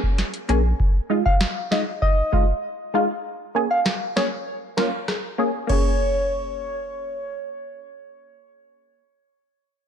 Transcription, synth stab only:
0.49 A#3 C#4 G#4
1.10 G#3 D#4 F4
1.71 G#3 D#4 F4
2.32 G#3 D#4 F4
2.94 G#3 D#4 F4
3.55 A#3 C#4 G#4
4.16 A#3 C#4 G#4
4.77 A#3 C#4 F4
5.38 A#3 C#4 G#4
5.67 A#3 C#4
5.72 G#4

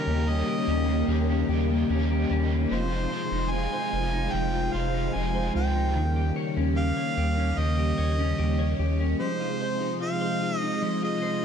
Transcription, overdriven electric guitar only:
Already playing: A#3 C#4 G4
0.27 D#3 A#3 C#4 G4
0.68 A#3 C#4 G4
1.08 D#3 A#3 C#4 G4
1.49 A#3 C#4 G4
1.90 D#3 A#3 C#4 G4
2.30 A#3 C#4 G4
2.71 F2 C3 D#3 G#3 C4 F4
3.11 D#3 G#3 C4 F4
3.53 F2 C3 D#3 G#3 C4 F4
3.92 D#3 G#3 C4 F4
4.33 D#3 G#3 C4 F4
4.74 D#3 G#3 C4 F4
5.14 F2 C3 D#3 G#3 C4 F4
5.55 D#3 G#3 C4 F4

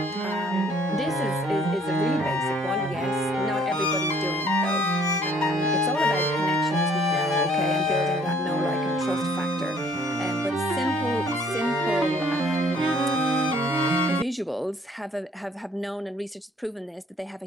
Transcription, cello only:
0.12 G#3
0.50 G3
0.69 F3
0.89 D#3
1.07 C#3
1.45 D#3
1.63 F3
1.82 D#3
2.20 C#3
2.39 C3
2.77 C#3
2.96 C3
3.71 D#3
4.46 G3
4.84 F3
5.22 D#3
5.98 D3
6.35 D#3
6.73 F3
7.11 D3
7.49 D#3
7.87 D3
8.25 F3
8.44 D#3
8.63 D3
9.01 C3
9.20 F3
9.57 D#3
9.76 D3
9.95 C3
10.14 A#2
10.52 G2
10.89 G#2
11.27 A#2
11.64 D3
12.01 D#3
12.39 F3
12.77 C3
13.14 D#3
13.52 C#3
13.90 F3

